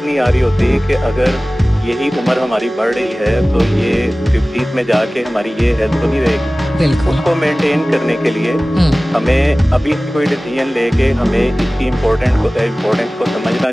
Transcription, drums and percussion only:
0.26 kick, ride
0.59 kick, ride
0.93 ride
1.26 snare, ride
1.59 kick, ride
1.92 ride
2.12 snare
2.26 snare, ride
2.60 ride
2.93 ride
3.11 ride
3.26 ride
3.44 kick
3.60 snare, ride
3.79 snare
3.93 ride
4.11 ride
4.25 kick, ride, darbuka tek
4.58 ride, darbuka tek, darbuka dum
4.77 darbuka tek
4.92 snare, ride, darbuka tek
5.25 ride, darbuka tek
5.44 darbuka tek
5.59 kick, ride, darbuka tek
5.92 ride, darbuka tek
6.11 darbuka tek
6.25 snare, ride, darbuka tek
6.58 snare, ride, darbuka tek, darbuka dum
6.77 darbuka tek
6.92 kick, ride, darbuka tek
7.26 ride, darbuka tek, darbuka dum
7.45 snare, darbuka tek
7.59 snare, ride, darbuka tek
7.92 ride, darbuka tek
8.11 darbuka tek
8.25 ride, darbuka tek
8.44 ride
8.59 ride, darbuka tek
8.78 kick, darbuka tek
8.92 snare, ride, darbuka tek
9.11 snare
9.25 ride, darbuka tek
9.43 ride, darbuka tek
9.58 kick, ride, darbuka tek
9.92 ride, darbuka tek, darbuka dum
10.10 darbuka tek
10.26 snare, ride, darbuka tek
10.58 ride, darbuka tek
10.77 darbuka tek
10.91 kick, ride, darbuka tek
11.24 ride, darbuka tek
11.43 darbuka tek
11.57 snare, ride, darbuka tek
11.92 snare, ride, darbuka tek, darbuka dum
12.10 darbuka tek
12.24 kick, ride, darbuka tek
12.58 ride, darbuka tek, darbuka dum
12.77 snare, darbuka tek
12.92 snare, ride, darbuka tek
13.25 snare, ride, darbuka tek
13.44 snare, ride, darbuka tek
13.52 snare, ride
13.59 snare, ride, darbuka tek

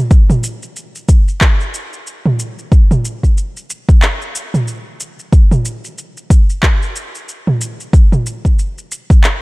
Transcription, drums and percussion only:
0.11 kick, shaker
0.30 mid tom, shaker
0.44 shaker
0.63 shaker
0.76 shaker
0.95 shaker
1.09 kick, shaker
1.28 shaker
1.41 kick, clap, shaker
1.61 shaker
1.74 shaker
1.93 shaker
2.07 shaker
2.26 mid tom
2.39 shaker
2.59 shaker
2.72 kick, shaker
2.91 mid tom, shaker
3.05 shaker
3.23 kick, shaker
3.38 shaker
3.57 shaker
3.70 shaker
3.89 kick, shaker
4.02 clap, shaker
4.22 shaker
4.35 shaker
4.54 mid tom, shaker
4.68 shaker
5.00 shaker
5.19 shaker
5.33 kick, shaker
5.51 mid tom, shaker
5.65 shaker
5.84 shaker
5.98 shaker
6.17 shaker
6.30 kick, shaker
6.50 shaker
6.63 kick, clap, shaker
6.82 shaker
6.96 shaker
7.15 shaker
7.29 shaker
7.47 mid tom
7.61 shaker
7.80 shaker
7.93 kick, shaker
8.12 mid tom, shaker
8.26 shaker
8.45 kick, shaker
8.59 shaker
8.78 shaker
8.92 shaker
9.10 kick, shaker
9.24 clap, shaker

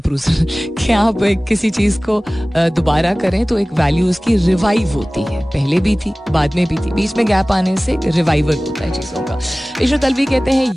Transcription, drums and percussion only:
0.27 kick, closed hi-hat
0.52 closed hi-hat
0.65 closed hi-hat
0.77 kick
1.02 closed hi-hat
1.15 closed hi-hat
1.27 kick
1.41 closed hi-hat
1.52 closed hi-hat
1.66 closed hi-hat
1.77 kick, closed hi-hat
2.02 closed hi-hat
2.15 closed hi-hat
2.27 kick, closed hi-hat
2.52 closed hi-hat
2.65 closed hi-hat
2.77 kick, closed hi-hat
3.02 closed hi-hat
3.15 closed hi-hat
3.27 kick, closed hi-hat
3.40 closed hi-hat
3.52 closed hi-hat
3.66 closed hi-hat
3.77 kick, closed hi-hat
4.02 closed hi-hat
4.15 closed hi-hat
4.26 kick, closed hi-hat
4.51 closed hi-hat
4.65 closed hi-hat
4.76 kick, closed hi-hat
5.02 closed hi-hat
5.15 closed hi-hat
5.27 kick, closed hi-hat
5.40 closed hi-hat
5.51 closed hi-hat
5.65 closed hi-hat
5.77 kick, closed hi-hat
6.02 closed hi-hat
6.15 closed hi-hat
6.26 kick, closed hi-hat
6.40 closed hi-hat
6.51 closed hi-hat
6.65 closed hi-hat
6.77 kick, closed hi-hat
7.02 closed hi-hat
7.15 closed hi-hat
7.27 kick, closed hi-hat
7.41 closed hi-hat
7.52 closed hi-hat
7.66 closed hi-hat
7.77 kick, closed hi-hat
8.02 closed hi-hat
8.16 closed hi-hat
8.27 kick, closed hi-hat
8.52 open hi-hat
8.66 closed hi-hat
8.77 kick, clap, closed hi-hat
9.02 open hi-hat
9.16 closed hi-hat
9.27 kick, closed hi-hat
9.41 closed hi-hat
9.52 open hi-hat
9.65 closed hi-hat
9.76 kick, clap, closed hi-hat
10.02 open hi-hat
10.16 closed hi-hat
10.27 kick, closed hi-hat
10.52 open hi-hat
10.66 closed hi-hat

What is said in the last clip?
प्रूजन कि आप किसी चीज़ को दोबारा करें तो एक वैल्यू उसकी रिवाइव होती है। पहले भी थी, बाद में भी थी। बीच में गैप आने से रिवाइवल होता है चीज़ों का। इशरत अलवी कहते हैं